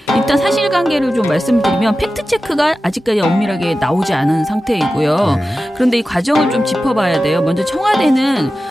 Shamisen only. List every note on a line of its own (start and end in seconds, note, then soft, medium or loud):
0.09 0.48 C4 medium
0.47 0.85 G#3 medium
0.86 1.64 G3 medium
1.64 2.04 C4 medium
2.04 2.43 G#3 medium
2.43 3.24 G3 medium
3.24 3.64 C4 medium
3.62 4.02 G#3 medium
4.02 4.81 G3 medium
4.81 5.20 C4 medium
5.18 5.57 G#3 medium
5.57 6.35 G3 medium
6.35 6.75 C4 medium
6.75 7.14 G#3 medium
7.14 7.95 G3 medium
7.94 8.35 C4 medium
8.36 8.70 G#3 medium